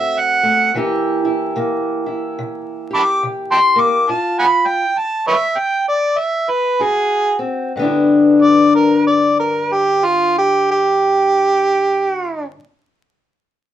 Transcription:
Already playing: steel-string acoustic guitar D2 D3 A3 C4 F#4, harmonica E5
0.19 harmonica F#5
0.43 steel-string acoustic guitar A3
0.74 steel-string acoustic guitar C3 E3 A#3 E4 G4
1.25 steel-string acoustic guitar E4
1.56 steel-string acoustic guitar C3 A#3
2.06 steel-string acoustic guitar E4
2.39 steel-string acoustic guitar C3
2.91 steel-string acoustic guitar G4, harmonica A5 B5 D6
3.23 steel-string acoustic guitar C3
3.52 harmonica G5 A5 C6
3.76 steel-string acoustic guitar A#3
3.81 harmonica D6
4.09 steel-string acoustic guitar G2 F4, harmonica A5
4.39 harmonica F#5 G#5 B5
4.67 harmonica G5
4.98 harmonica A5
5.27 harmonica B4 C#5 E5
5.58 harmonica G5
5.88 harmonica D5
6.18 harmonica E5
6.50 harmonica B4
6.79 steel-string acoustic guitar G#2 F#4, harmonica G#4
7.39 steel-string acoustic guitar C4
7.76 steel-string acoustic guitar G2 D3 B3
7.82 steel-string acoustic guitar D4 E4
8.42 harmonica D5
8.75 harmonica A#4
9.07 harmonica D5
9.39 harmonica A#4
9.73 harmonica G4
10.05 harmonica F4
10.38 harmonica G4
10.71 harmonica G4

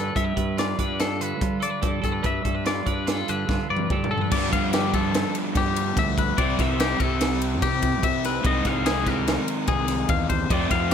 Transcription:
Already playing: clean electric guitar D3 G3 D4 F4 A4 B4
0.16 fingered electric bass G2, clean electric guitar G3 A4 E5, kick, closed hi-hat
0.24 clean electric guitar B4
0.36 fingered electric bass G2, clean electric guitar B4, kick, closed hi-hat
0.58 clean electric guitar F4 D5, snare, closed hi-hat
0.79 fingered electric bass G2, clean electric guitar D4 B4 D5, kick, closed hi-hat
1.00 clean electric guitar F4 A4, snare, closed hi-hat
1.21 clean electric guitar D3 A4 B4, closed hi-hat
1.41 fingered electric bass G3, clean electric guitar F4, kick, closed hi-hat
1.60 clean electric guitar A4 D5, closed hi-hat
1.70 clean electric guitar B4
1.82 fingered electric bass G2, clean electric guitar G3 A4, kick, closed hi-hat
2.02 fingered electric bass G2, clean electric guitar A4, kick, closed hi-hat
2.12 clean electric guitar B4
2.23 fingered electric bass G2, clean electric guitar G3 B4 E5, kick, closed hi-hat
2.45 fingered electric bass G2, clean electric guitar A4, kick, closed hi-hat
2.55 clean electric guitar B4
2.65 clean electric guitar F4 D5, snare, closed hi-hat
2.86 fingered electric bass G2, clean electric guitar D4 B4 D5, kick, closed hi-hat
3.07 clean electric guitar F4 A4, snare, closed hi-hat
3.28 fingered electric bass G2, clean electric guitar D3 A4 B4, closed hi-hat
3.49 fingered electric bass G2, clean electric guitar F4, kick, snare
3.70 fingered electric bass G2, clean electric guitar B4 D5
3.77 high tom
3.90 fingered electric bass G2, clean electric guitar G3 A4, kick, mid tom
4.04 mid tom
4.11 clean electric guitar A4
4.18 clean electric guitar B4, floor tom
4.31 overdriven electric guitar G2 D3 F3 B3 D4, fingered electric bass G2, clean electric guitar D5, kick, crash
4.53 fingered electric bass G2, clean electric guitar F5, kick, ride
4.73 clean electric guitar G4, snare, ride
4.94 clean electric guitar A4, kick, ride
5.14 snare, ride
5.35 ride
5.55 fingered electric bass G2, clean electric guitar G4, kick, snare, ride
5.76 ride
5.97 fingered electric bass D2, clean electric guitar E5, kick, snare, ride
6.18 clean electric guitar B4, kick, ride
6.37 fingered electric bass C2, overdriven electric guitar C3 G3 C4 E4, clean electric guitar D5, kick, ride
6.59 fingered electric bass C2, clean electric guitar E5, kick, snare, ride
6.80 clean electric guitar G4, snare, ride
7.00 fingered electric bass C2, clean electric guitar A4, kick, ride
7.21 snare, ride
7.42 ride
7.62 fingered electric bass C3, clean electric guitar G4, kick, snare, ride
7.83 kick, ride
8.03 fingered electric bass C2, clean electric guitar E5, kick, ride
8.24 clean electric guitar B4, snare, ride
8.43 fingered electric bass C2, overdriven electric guitar C3 D#3 G#3 D#4, clean electric guitar D#5, kick, ride
8.65 fingered electric bass C2, clean electric guitar F5, kick, snare, ride
8.86 clean electric guitar G#4, snare, ride
9.07 clean electric guitar A#4, kick, snare, ride
9.28 snare, ride
9.48 ride
9.67 fingered electric bass C2, clean electric guitar G#4, kick, ride
9.88 snare, ride
10.09 fingered electric bass E2, clean electric guitar F5, kick, ride
10.29 clean electric guitar C5, kick, ride
10.50 overdriven electric guitar F2 C3 F3 A3 C4, fingered electric bass F2, clean electric guitar D5, kick, ride
10.71 fingered electric bass F2, clean electric guitar F5, kick, snare, ride

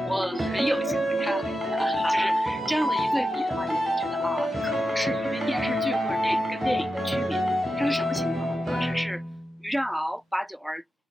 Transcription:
0.07 steel-string acoustic guitar E3 G3 B3 F#4, bodhran
0.16 steel-string acoustic guitar E3 G3 B3 F#4
0.23 bodhran
0.32 steel-string acoustic guitar E3 G3 B3 F#4
0.39 steel-string acoustic guitar A2 E3 A3 C#4 E4, five-string banjo E4, fiddle E5, flute E5, bodhran
0.50 fiddle B4
0.58 steel-string acoustic guitar A3 C#4 E4, five-string banjo C#4, fiddle C#5, flute C#5, bodhran
0.71 steel-string acoustic guitar E3, five-string banjo C#4
0.75 steel-string acoustic guitar A3 C#4 E4
0.82 five-string banjo C#4, flute D5
0.89 steel-string acoustic guitar A2 E3 A3 C#4 E4, five-string banjo C#4, fiddle C#5, flute C#5, bodhran
1.07 steel-string acoustic guitar E3, five-string banjo C#4, bodhran
1.11 steel-string acoustic guitar A3 C#4 E4
1.19 five-string banjo C#4
1.26 steel-string acoustic guitar A3 C#4 E4, five-string banjo D4, flute D5, bodhran
1.43 steel-string acoustic guitar A2 E3 A3 C#4, five-string banjo E4, fiddle E5, flute E5, bodhran
1.47 steel-string acoustic guitar E4
1.61 steel-string acoustic guitar C#4 E4, five-string banjo F#4, bodhran
1.66 steel-string acoustic guitar A3
1.77 steel-string acoustic guitar E3 A3 C#4, five-string banjo G4, fiddle G5, flute G5, bodhran
1.82 steel-string acoustic guitar E4
1.93 steel-string acoustic guitar A3 C#4 E4, fiddle A5, flute A5, bodhran
1.97 steel-string acoustic guitar A2 E3, five-string banjo A4
2.14 steel-string acoustic guitar E3 A3 C#4 E4, bodhran
2.28 steel-string acoustic guitar E4, fiddle A5, bodhran
2.32 steel-string acoustic guitar A3 C#4
2.43 steel-string acoustic guitar F#2 C#3, five-string banjo B4, fiddle B5, flute B5, bodhran
2.48 steel-string acoustic guitar F#3 A3 C#4 F#4
2.66 steel-string acoustic guitar F#3 A3 C#4 F#4, bodhran
2.82 steel-string acoustic guitar F#3 A3 C#4 F#4, bodhran
2.96 steel-string acoustic guitar F#3 A3 C#4 F#4, five-string banjo A4, flute A5, fiddle A5, bodhran
3.00 steel-string acoustic guitar F#2 C#3
3.16 steel-string acoustic guitar F#3 A3 C#4 F#4, five-string banjo G4, flute G5, fiddle G5, bodhran
3.31 steel-string acoustic guitar A3 C#4 F#4, five-string banjo F#4, flute F#5, fiddle F#5, bodhran
3.36 steel-string acoustic guitar F#3
3.48 steel-string acoustic guitar E2 B2 E3 G3 B3 E4, five-string banjo E4, fiddle E5, flute E5, bodhran
3.67 steel-string acoustic guitar G3 B3 E4, five-string banjo A4, fiddle A5, flute A5, bodhran
3.71 steel-string acoustic guitar E3
3.84 steel-string acoustic guitar E3 G3 B3 E4, five-string banjo G4, flute G5
3.99 steel-string acoustic guitar G3 B3 E4, five-string banjo E4, fiddle E5, bodhran
4.03 steel-string acoustic guitar E2 B2 E3, flute E5
4.21 steel-string acoustic guitar E3 G3 B3 E4, five-string banjo E4, bodhran
4.35 steel-string acoustic guitar E3 G3 B3 E4, five-string banjo D4, fiddle D5, flute D5, bodhran
4.53 cello A2, steel-string acoustic guitar A2 E3 A3 C#4 E4, five-string banjo E4, fiddle E5, flute E5, bodhran
4.66 five-string banjo D4
4.72 steel-string acoustic guitar A3 C#4 E4, five-string banjo C#4, fiddle C#5, flute C#5, bodhran
4.88 steel-string acoustic guitar E3 A3 C#4 E4, bodhran
5.04 steel-string acoustic guitar A2 E3 A3 C#4 E4, five-string banjo C#4, flute C#5, fiddle C#5, bodhran
5.23 steel-string acoustic guitar E3 A3 C#4 E4, five-string banjo C#4, flute C#5, fiddle C#5, bodhran
5.37 fiddle D5 E5, flute D5
5.41 steel-string acoustic guitar A3 C#4 E4, five-string banjo D4, bodhran
5.52 fiddle E5, flute F#5
5.57 steel-string acoustic guitar A2 E3 A3 C#4 E4, five-string banjo E4, flute E5, bodhran
5.77 steel-string acoustic guitar A3 C#4 E4, bodhran
5.92 steel-string acoustic guitar E3 A3 C#4 E4, five-string banjo G4, fiddle G5, flute G5, bodhran
6.03 fiddle B5
6.08 steel-string acoustic guitar A2 E3 A3 C#4 E4, five-string banjo A4, fiddle A5, flute A5, bodhran
6.28 steel-string acoustic guitar E3 A3 C#4 E4, bodhran
6.44 steel-string acoustic guitar A3 C#4 E4, bodhran
6.57 steel-string acoustic guitar F#2 C#3 F#3, cello F#2, five-string banjo F#4, flute F#5, fiddle F#5 G5
6.61 steel-string acoustic guitar A3 C#4 F#4, bodhran
6.79 steel-string acoustic guitar F#3 A3 C#4 F#4, bodhran
6.93 steel-string acoustic guitar F#3 A3, five-string banjo C#4 D4, flute C#5, fiddle C#5
6.97 steel-string acoustic guitar C#4 F#4, bodhran
7.11 steel-string acoustic guitar F#2 C#3 F#3 A3 C#4 F#4, five-string banjo C#4, flute C#5, fiddle C#5, bodhran
7.30 steel-string acoustic guitar F#3 A3 C#4 F#4, five-string banjo F#4, flute F#5, fiddle F#5, bodhran
7.47 steel-string acoustic guitar F#3 A3 C#4 F#4, fiddle F#5, bodhran
7.63 cello E2, steel-string acoustic guitar E2 B2 E3 G3 B3 G4, five-string banjo E4, fiddle E5, flute E5, bodhran
7.84 steel-string acoustic guitar E3 G3 B3 G4, bodhran
8.00 steel-string acoustic guitar E3 G3 B3 G4, bodhran
8.16 steel-string acoustic guitar E2 B2 E3 G3 B3 G4, bodhran
8.33 steel-string acoustic guitar E3 G3 B3 G4, bodhran
8.49 steel-string acoustic guitar E3 G3 B3 G4
8.65 steel-string acoustic guitar E2 B2 E3 G3, cello E2, five-string banjo B3, fiddle B4, flute B4, bodhran
8.69 steel-string acoustic guitar B3 G4

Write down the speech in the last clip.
我很有幸的看了一下，就是这样的一对比的话，你就会觉得啊，可能是因为电视剧或者电影跟电影的区别。它是什么情况呢？当时是于占鳌把九儿